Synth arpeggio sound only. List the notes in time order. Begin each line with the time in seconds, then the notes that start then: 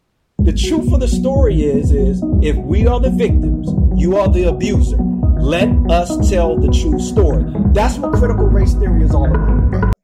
0.39 G#3
0.63 F#4
0.87 B3
1.12 F#3
1.36 D#4
1.49 D#3
1.74 B3
1.98 F#3
2.22 D#4
2.32 G#3
2.57 F#4
2.81 B3
3.05 F#3
3.29 D#4
3.43 D#3
3.67 B3
3.91 F#3
4.15 D#4
4.26 G#3
4.50 F#4
4.74 B3
4.99 F#3
5.23 D#4
5.37 D#3
5.61 B3
5.85 F#3
6.10 D#4
6.20 G#3
6.44 F#4
6.68 B3
6.92 F#3
7.17 D#4
7.30 D#3
7.55 G#3
7.79 B3
8.03 D#4
8.14 G#3
8.38 F#4
8.62 B3
8.86 F#3
9.11 D#4
9.25 D#3
9.49 B3
9.73 F#3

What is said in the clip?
The truth of the story is, is if we are the victims, you are the abuser. Let us tell the true story. That's what critical race theory is all about. Right.